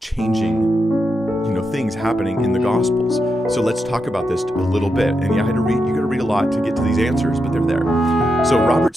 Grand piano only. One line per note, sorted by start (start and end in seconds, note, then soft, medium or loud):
0.18 2.33 A2 soft
0.55 1.97 E3 soft
0.90 2.33 C#4 soft
1.28 2.34 A4 soft
2.00 2.36 E4 soft
2.37 4.52 B2 soft
2.74 4.16 F#3 soft
3.10 4.52 D4 soft
3.45 4.52 B4 soft
4.20 4.55 F#4 soft
4.55 6.71 F#2 soft
4.92 6.34 C#3 soft
5.29 6.71 A3 soft
5.65 6.72 F#4 soft
6.39 6.74 C#4 soft
6.76 7.82 E2 soft
7.13 7.83 C#3 soft
7.49 7.84 E3 soft
7.86 8.88 E2 soft
8.20 8.88 B2 soft
8.20 8.38 F#5 soft
8.39 8.56 E5 soft
8.58 8.88 E3 soft
8.58 8.88 C#5 medium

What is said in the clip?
changing you know things happening in the gospels. So let's talk about this a little bit. And yeah i had to read you got to read a lot to get to these answers but they're there. So robert